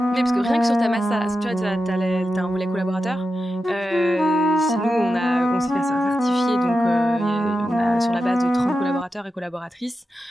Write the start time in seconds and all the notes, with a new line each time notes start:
0.00 B3
0.44 A#3
0.96 G#3
1.50 F#3
3.64 F#4
3.90 F4
4.17 D#4
4.69 A#3
4.76 G#3
4.84 A#3
5.20 B3
5.69 C#4
6.19 B3
6.69 A#3
7.19 G#3
7.69 A#3 B3
8.20 B3
8.69 C#4 D#4